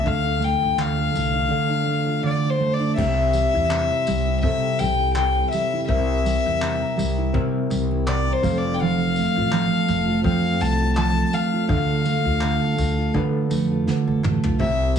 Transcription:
0.00 0.76 D3 medium
0.00 0.39 A3 medium
0.00 0.13 C4 medium
0.00 0.60 F4 medium
0.00 0.98 A4 medium
0.05 0.53 D2 loud
0.05 1.30 D4 medium
0.05 1.31 A4 medium
0.05 1.31 F5 medium
0.05 0.45 F5 loud
0.05 kick loud
0.23 1.32 D4 medium
0.40 1.12 A3 medium
0.40 tambourine medium
0.44 0.82 G5 loud
0.60 1.06 D2 medium
0.60 2.05 F4 medium
0.77 1.47 D3 medium
0.77 2.25 F5 loud
0.77 clap loud
0.98 2.42 A4 medium
1.14 1.45 C2 medium
1.14 1.85 A3 medium
1.14 tambourine medium
1.33 1.68 D4 medium
1.49 2.22 D3 medium
1.49 2.76 D4 medium
1.49 2.76 A4 medium
1.49 2.76 F5 medium
1.70 2.78 D4 medium
1.86 2.59 A3 medium
2.06 3.05 F4 medium
2.23 3.05 D3 medium
2.23 2.51 D5 medium
2.43 3.05 A4 medium
2.50 2.75 C5 medium
2.60 3.05 A3 medium
2.73 2.96 D5 medium
2.79 3.05 D4 medium
2.96 3.44 C2 loud
2.96 3.69 C3 medium
2.96 4.22 C4 medium
2.96 4.22 G4 medium
2.96 4.39 E5 loud
2.96 4.22 E5 medium
2.96 kick loud
2.96 crash loud
3.33 4.07 G3 medium
3.33 tambourine medium
3.54 3.85 E2 medium
3.54 4.27 E4 medium
3.70 4.43 C3 medium
3.70 clap loud
3.91 5.36 C5 medium
4.07 4.45 C2 medium
4.07 4.80 G3 medium
4.07 tambourine medium
4.27 4.99 E4 medium
4.41 4.81 C3 loud
4.41 5.16 C3 medium
4.41 5.67 C4 medium
4.41 5.68 G4 medium
4.41 5.68 A4 medium
4.41 4.80 E5 medium
4.41 kick loud
4.78 5.39 C2 medium
4.78 5.53 G3 medium
4.78 5.14 G5 loud
4.78 tambourine medium
4.99 5.73 E4 medium
5.14 5.88 C3 medium
5.14 5.49 G5 loud
5.14 clap loud
5.37 6.81 C5 medium
5.51 6.25 G3 medium
5.51 5.86 E5 medium
5.51 tambourine medium
5.73 6.45 E4 medium
5.88 6.35 C2 loud
5.88 6.60 C3 medium
5.88 7.12 C4 medium
5.88 7.13 A#4 medium
5.88 7.30 E5 loud
5.88 7.13 E5 medium
5.88 kick loud
6.25 6.96 G3 medium
6.25 tambourine medium
6.46 6.75 E2 medium
6.46 7.17 E4 medium
6.61 7.34 C3 medium
6.61 clap loud
6.81 8.26 A#4 medium
6.97 7.28 C2 medium
6.97 7.69 G3 medium
6.97 tambourine medium
7.18 7.90 E4 medium
7.33 7.64 C3 loud
7.33 8.06 C3 medium
7.33 8.41 C4 medium
7.33 8.43 A#4 medium
7.33 8.43 E5 loud
7.33 kick loud
7.70 8.30 C2 medium
7.70 8.51 G3 medium
7.70 tambourine medium
7.91 8.51 E4 medium
8.07 8.51 C3 medium
8.07 8.34 D5 medium
8.07 clap loud
8.27 8.51 A#4 medium
8.33 8.59 C5 medium
8.43 9.19 F1 medium
8.43 8.81 F3 medium
8.43 9.67 C4 medium
8.43 8.50 G4 medium
8.43 9.68 F5 medium
8.43 kick loud
8.43 tambourine medium
8.50 9.70 A4 medium
8.57 8.76 D5 medium
8.64 9.37 F4 medium
8.74 8.82 G5 medium
8.80 9.51 F3 medium
8.80 10.24 F5 loud
9.16 9.88 A3 medium
9.16 tambourine medium
9.36 9.66 A1 medium
9.36 10.08 F4 medium
9.52 10.23 F3 medium
9.52 clap loud
9.73 11.16 A4 medium
9.88 10.18 F1 medium
9.88 10.60 A3 medium
9.88 tambourine medium
10.08 10.80 F4 medium
10.24 10.54 F2 loud
10.24 10.96 F3 medium
10.24 11.48 C4 medium
10.24 11.49 A4 medium
10.24 10.63 F5 loud
10.24 11.49 G5 medium
10.24 kick loud
10.60 11.20 C2 loud
10.60 11.32 A3 medium
10.60 10.96 A5 loud
10.60 tambourine medium
10.80 11.53 F4 medium
10.97 11.69 F3 medium
10.97 11.35 A5 loud
10.97 clap loud
11.16 12.61 A4 medium
11.33 12.05 A3 medium
11.33 11.70 F5 medium
11.33 tambourine medium
11.53 12.25 F4 medium
11.68 12.16 D2 loud
11.68 12.40 D3 medium
11.68 12.93 D4 medium
11.68 12.93 A4 medium
11.68 11.77 E5 medium
11.68 13.11 F5 loud
11.68 kick loud
11.77 12.97 F5 medium
12.05 12.76 A3 medium
12.05 tambourine medium
12.25 12.55 D2 medium
12.25 12.96 F4 medium
12.41 13.13 D3 medium
12.41 clap loud
12.62 14.06 A4 medium
12.78 13.08 D2 medium
12.78 13.49 A3 medium
12.78 tambourine medium
12.98 13.70 F4 medium
13.14 13.86 D3 medium
13.14 13.44 D3 loud
13.14 14.39 D4 medium
13.14 14.39 A4 medium
13.14 14.39 B4 medium
13.14 kick loud
13.50 13.81 F2 medium
13.50 14.23 A3 medium
13.50 tambourine medium
13.71 14.43 F4 medium
13.87 14.68 D3 medium
13.87 snare medium
14.07 14.21 F1 medium
14.07 14.68 A4 medium
14.23 14.40 A1 medium
14.23 14.68 A3 medium
14.23 mid tom medium
14.43 14.57 B1 medium
14.43 14.68 F4 medium
14.43 floor tom loud
14.59 14.98 C2 loud
14.59 14.98 C3 medium
14.59 14.98 C4 medium
14.59 14.98 G4 medium
14.59 14.94 E5 medium
14.59 14.98 E5 medium
14.59 kick loud

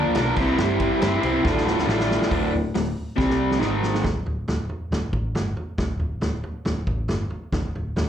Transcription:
0.00 0.16 A#2 loud
0.00 0.16 F3 medium
0.00 0.14 A#3 medium
0.00 0.15 D4 medium
0.00 0.16 F4 medium
0.00 0.17 A#4 medium
0.15 0.30 B1 loud
0.15 0.35 A#3 medium
0.15 0.36 D4 medium
0.15 0.36 F4 medium
0.15 0.36 A#4 loud
0.15 snare loud
0.15 ride loud
0.36 0.52 C2 medium
0.36 0.56 C3 medium
0.36 0.57 G3 medium
0.36 0.58 C4 medium
0.36 0.58 E4 medium
0.36 0.59 G4 medium
0.36 0.59 C5 medium
0.36 kick loud
0.36 crash loud
0.58 0.89 G2 loud
0.58 1.01 C3 loud
0.58 1.01 G3 loud
0.58 0.81 C4 loud
0.58 0.81 E4 loud
0.58 0.79 G4 loud
0.58 0.78 C5 loud
0.58 snare loud
0.79 0.98 C4 medium
0.79 1.00 E4 medium
0.79 1.01 G4 medium
0.79 1.02 C5 medium
0.79 kick medium
0.79 ride medium
1.00 1.17 G2 loud
1.00 1.22 C4 medium
1.00 1.22 E4 medium
1.00 1.21 G4 medium
1.00 1.19 C5 medium
1.00 snare loud
1.00 ride loud
1.20 1.38 C2 medium
1.20 1.43 C4 medium
1.20 1.43 E4 medium
1.20 1.43 G4 medium
1.20 1.42 C5 medium
1.20 ride medium
1.43 1.75 D1 loud
1.43 1.87 D2 loud
1.43 1.85 A2 loud
1.43 1.68 D3 loud
1.43 1.66 A3 loud
1.43 1.64 F4 loud
1.43 kick loud
1.43 snare medium
1.57 snare medium
1.66 1.86 D3 medium
1.66 1.87 A3 medium
1.66 1.88 F4 medium
1.66 snare medium
1.78 snare medium
1.86 2.17 A1 loud
1.86 2.29 A2 medium
1.86 2.29 D3 medium
1.86 2.30 A3 medium
1.86 2.30 F4 medium
1.86 snare loud
2.00 snare medium
2.11 snare loud
2.22 snare loud
2.30 2.51 D1 medium
2.30 2.51 D2 medium
2.30 2.52 A2 loud
2.30 2.52 D3 loud
2.30 kick loud
2.30 open hi-hat medium
2.53 2.73 D1 medium
2.53 2.70 D2 medium
2.53 2.70 A2 medium
2.74 2.94 D1 medium
2.74 2.91 D2 medium
2.74 2.91 A2 medium
2.74 snare loud
2.74 open hi-hat medium
3.16 3.58 C2 loud
3.16 3.59 C3 loud
3.16 3.59 G3 loud
3.16 3.60 C4 loud
3.16 kick loud
3.16 snare medium
3.30 snare medium
3.51 snare medium
3.59 4.01 G#1 loud
3.59 4.03 G#2 medium
3.59 4.03 D#3 loud
3.59 4.03 G#3 medium
3.59 snare medium
3.83 snare medium
3.94 snare medium
4.04 4.25 D1 medium
4.04 kick medium
4.04 snare loud
4.04 floor tom medium
4.26 4.46 D1 medium
4.26 floor tom medium
4.48 4.68 D1 medium
4.48 snare loud
4.48 floor tom medium
4.69 floor tom medium
4.91 5.11 D1 medium
4.91 snare loud
4.91 floor tom medium
5.13 5.33 A1 medium
5.13 kick loud
5.13 floor tom medium
5.35 5.55 G1 medium
5.35 snare loud
5.35 floor tom medium
5.57 muted picked electric bass stroke soft
5.57 floor tom medium
5.78 5.98 D1 medium
5.78 kick loud
5.78 snare loud
5.78 floor tom medium
5.99 6.20 D1 medium
5.99 floor tom medium
6.21 6.42 D1 medium
6.21 snare loud
6.21 floor tom medium
6.43 floor tom medium
6.65 6.86 D1 medium
6.65 snare loud
6.65 floor tom medium
6.87 7.08 A1 medium
6.87 kick medium
6.87 floor tom medium
7.08 7.29 G1 medium
7.08 snare loud
7.08 floor tom medium
7.30 muted picked electric bass stroke soft
7.30 floor tom medium
7.52 7.73 D1 medium
7.52 kick loud
7.52 snare loud
7.52 floor tom medium
7.75 7.95 D1 medium
7.75 floor tom medium
7.96 8.09 D1 medium
7.96 snare loud
7.96 floor tom medium

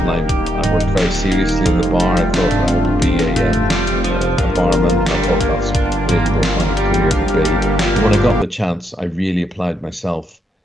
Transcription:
0.00 1.62 D#1 medium
0.00 1.63 D#3 medium
0.00 1.63 G3 medium
0.00 1.63 A#3 medium
0.00 0.12 D#4 medium
0.00 1.61 D#4 medium
0.00 0.15 G4 loud
0.00 1.61 G4 medium
0.00 1.63 G4 medium
0.00 1.61 A#4 medium
0.00 1.61 G5 medium
0.29 0.58 G4 loud
0.29 kick loud
0.29 closed hi-hat loud
0.46 closed hi-hat soft
0.63 0.80 D#4 medium
0.63 closed hi-hat medium
0.63 mid tom medium
0.80 closed hi-hat soft
0.97 snare loud
0.97 closed hi-hat medium
1.15 closed hi-hat soft
1.31 1.64 A#3 loud
1.31 2.20 D#4 loud
1.31 closed hi-hat soft
1.49 closed hi-hat soft
1.65 4.35 F1 medium
1.65 4.36 C3 medium
1.65 1.83 F3 medium
1.65 8.42 G3 medium
1.65 4.36 A3 medium
1.65 2.64 C4 medium
1.65 4.36 F4 medium
1.65 2.64 G4 medium
1.65 2.64 A4 medium
1.65 2.64 F5 loud
1.65 kick loud
1.65 closed hi-hat medium
1.83 closed hi-hat soft
2.00 2.28 G3 medium
2.00 closed hi-hat medium
2.17 closed hi-hat soft
2.34 2.62 A3 medium
2.34 3.23 D4 loud
2.34 snare loud
2.34 closed hi-hat medium
2.51 closed hi-hat soft
2.51 mid tom medium
2.68 4.34 C4 medium
2.68 4.34 G4 medium
2.68 4.34 A4 medium
2.68 4.34 F5 loud
2.68 closed hi-hat medium
2.85 mid tom medium
3.02 3.19 C4 medium
3.02 kick loud
3.02 closed hi-hat loud
3.19 snare soft
3.19 closed hi-hat soft
3.36 3.68 A3 medium
3.36 closed hi-hat medium
3.36 mid tom medium
3.53 closed hi-hat soft
3.70 3.99 G3 loud
3.70 snare loud
3.70 closed hi-hat loud
3.87 closed hi-hat soft
4.04 4.37 F3 loud
4.04 closed hi-hat soft
4.21 closed hi-hat soft
4.38 8.42 G1 medium
4.38 8.42 D3 medium
4.38 4.55 F3 loud
4.38 8.42 A#3 medium
4.38 5.37 D4 medium
4.38 7.08 F4 medium
4.38 5.37 G4 medium
4.38 5.61 A#4 loud
4.38 5.37 A#4 medium
4.38 5.37 F5 loud
4.38 kick loud
4.38 closed hi-hat medium
4.55 closed hi-hat soft
4.72 closed hi-hat medium
4.90 closed hi-hat soft
5.06 5.39 G3 loud
5.06 snare loud
5.06 closed hi-hat medium
5.24 closed hi-hat soft
5.41 5.58 A#3 medium
5.41 7.07 D4 medium
5.41 7.07 G4 medium
5.41 7.07 A#4 medium
5.41 7.07 F5 medium
5.41 kick medium
5.41 closed hi-hat medium
5.75 6.03 D4 loud
5.75 kick loud
5.75 closed hi-hat loud
5.92 closed hi-hat soft
6.09 6.26 A#3 loud
6.09 closed hi-hat medium
6.09 mid tom medium
6.26 closed hi-hat soft
6.43 snare loud
6.43 closed hi-hat loud
6.60 closed hi-hat soft
6.77 7.09 G3 loud
6.77 7.66 G4 loud
6.77 closed hi-hat soft
6.94 closed hi-hat soft
7.11 7.28 F3 medium
7.11 8.09 D4 medium
7.11 8.09 G4 medium
7.11 8.42 G4 medium
7.11 8.09 A#4 medium
7.11 8.09 F5 loud
7.11 kick loud
7.11 closed hi-hat medium
7.28 closed hi-hat soft
7.45 7.74 G3 medium
7.45 closed hi-hat medium
7.62 closed hi-hat soft
7.79 8.08 A#3 medium
7.79 8.42 F4 loud
7.79 snare loud
7.79 closed hi-hat medium
7.96 closed hi-hat soft
7.96 mid tom loud
8.13 8.42 D4 medium
8.13 8.42 G4 medium
8.13 8.42 A#4 medium
8.13 8.42 F5 medium
8.13 closed hi-hat medium
8.30 mid tom medium

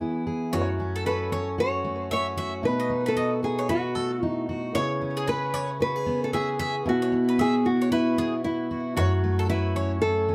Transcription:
0.00 0.56 E3 medium
0.00 0.60 B3 medium
0.00 0.79 E4 medium
0.00 0.23 G#4 medium
0.00 0.25 G#4 medium
0.27 0.59 G#4 medium
0.51 2.64 F#2 medium
0.51 2.59 A3 medium
0.51 2.60 E4 soft
0.51 1.08 F#4 medium
0.51 2.60 F#4 soft
0.51 0.68 C#5 medium
0.55 0.62 B4 soft
0.61 2.64 C#5 medium
0.80 1.31 C#4 soft
0.96 1.06 A4 medium
1.06 1.58 F#4 medium
1.06 1.55 A4 medium
1.06 1.31 B4 medium
1.32 2.10 C#4 soft
1.32 1.47 C#5 medium
1.58 2.37 F#4 medium
1.58 2.08 C#5 medium
1.84 2.92 A3 medium
2.11 2.70 C#4 medium
2.11 2.65 C#5 medium
2.11 2.26 E5 medium
2.37 3.16 F#4 medium
2.37 2.53 E5 medium
2.62 4.74 B2 medium
2.62 4.70 A3 medium
2.62 4.71 D#4 soft
2.62 4.71 F#4 soft
2.62 3.08 B4 medium
2.62 4.72 B4 medium
2.80 2.90 D#5 medium
2.89 3.42 D#4 soft
3.06 3.44 A4 medium
3.06 3.16 B4 medium
3.16 3.68 F#4 medium
3.16 3.32 D#5 medium
3.43 4.21 D#4 soft
3.43 3.71 G#4 medium
3.59 3.69 C#5 medium
3.69 4.48 F#4 medium
3.69 4.25 F#4 medium
3.69 3.95 B4 medium
3.95 4.81 A3 medium
3.95 4.11 A4 medium
4.23 4.82 D#4 medium
4.23 4.45 E4 medium
4.49 4.82 F#4 medium
4.73 6.85 C#3 medium
4.73 6.81 B3 medium
4.73 6.82 E4 medium
4.73 6.82 G#4 medium
4.73 4.90 C#5 medium
4.73 5.29 C#5 medium
4.77 6.83 C#5 medium
5.01 5.52 C#4 medium
5.17 5.27 G#4 medium
5.28 5.80 G#4 medium
5.28 5.54 B4 medium
5.28 5.78 B4 medium
5.54 6.32 C#4 medium
5.54 5.69 C#5 medium
5.80 5.96 F#4 medium
5.80 6.24 B4 medium
5.96 6.58 G#4 medium
6.06 8.17 B3 medium
6.24 6.34 A4 medium
6.33 6.92 C#4 medium
6.33 6.83 G#4 medium
6.33 6.48 E5 medium
6.59 6.92 G#4 medium
6.59 6.75 E5 medium
6.83 8.97 B2 medium
6.83 8.92 B3 medium
6.83 8.93 E4 medium
6.83 8.93 F#4 soft
6.88 7.42 F#4 medium
6.88 8.94 E5 medium
7.02 7.12 C#5 medium
7.12 7.65 E4 soft
7.29 7.38 B4 medium
7.38 7.91 F#4 medium
7.38 7.67 G#4 medium
7.38 7.54 E5 medium
7.65 8.44 E4 medium
7.65 7.92 F#4 medium
7.82 7.91 C#5 medium
7.91 8.43 E4 medium
7.91 8.70 F#4 medium
7.91 8.17 B4 medium
8.18 9.03 B3 soft
8.18 8.33 G#4 medium
8.44 8.96 E4 medium
8.44 9.52 E4 medium
8.71 9.49 F#4 medium
8.94 10.34 F#2 medium
8.94 10.34 A3 medium
8.94 10.34 E4 soft
8.94 9.49 F#4 medium
8.94 10.34 F#4 medium
8.94 9.12 C#5 medium
8.99 10.34 C#5 medium
9.24 10.34 A3 medium
9.39 9.49 A4 medium
9.49 10.04 E4 medium
9.49 10.01 F#4 medium
9.49 9.75 B4 medium
9.76 10.27 C#4 soft
9.76 9.91 C#5 medium
10.01 10.34 F#4 medium
10.01 10.34 A4 medium
10.29 10.34 C#4 medium

